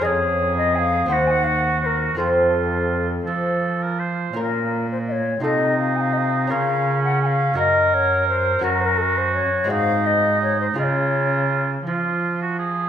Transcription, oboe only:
X:1
M:6/8
L:1/16
Q:3/8=56
K:Bbm
V:1 name="Oboe"
A6 G6 | F6 =A3 B c2 | z6 E6 | D6 B6 |
[K:Db] G6 E6 | F6 F3 G A2 |]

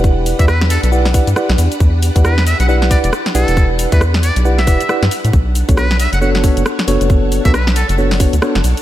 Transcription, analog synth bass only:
X:1
M:4/4
L:1/16
Q:"Swing 16ths" 1/4=136
K:Edor
V:1 name="Analog synth bass" clef=bass
E,,,3 E,,4 B,,,4 G,, z B,,, E,, z | E,,3 E,,4 B,,,4 E,,, z2 B,,, E,,,- | E,,,3 E,,4 B,,,3 E,,, z2 G,, z A,, | B,,,3 B,,,4 F,,,4 F,,, z2 F,,, F,,,- |
F,,,3 B,,,4 F,,,4 D,, z F,,, B,,, z |]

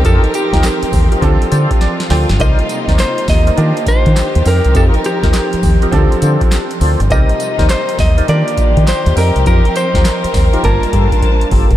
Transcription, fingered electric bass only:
X:1
M:4/4
L:1/16
Q:"Swing 16ths" 1/4=102
K:Fmix
V:1 name="Fingered electric bass" clef=bass
F,, z2 E,, z2 E,, z D,, z D, z3 D,, G,,, | C,, z2 E,, z2 E,,2 E, z2 E, z E,, F,, C,, | F,, z2 E,, z2 E,, z D,, z D, z3 D,, G,,, | C,, z2 E,, z2 E,,2 E, z2 E, z E,, F,, C,, |
F,, z2 E,, z2 E,, z G,,, z G,, z3 G,,, G,,, |]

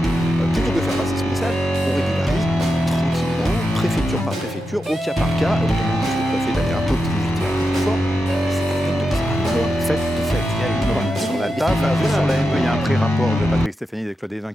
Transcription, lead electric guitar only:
X:1
M:4/4
L:1/8
Q:"Swing" 1/4=70
K:Em
V:1 name="Lead electric guitar"
z3 ^c2 e2 B | z3 e2 g2 d | z3 d2 e d2 | e6 z2 |]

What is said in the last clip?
Mmh. plutôt que de faire passer ce message, on régularise tranquillement, préfecture par préfecture, au cas par cas, et on demande juste au préfet d'aller un peu plus vite et un peu plus fort. Et c'est pas la peine de passer par une loi. De fait, de fait, il y a une loi là sur la table. Juste sur l'AME, il y a un pré-rapport de Patrick Stéphanie et de Claude Evin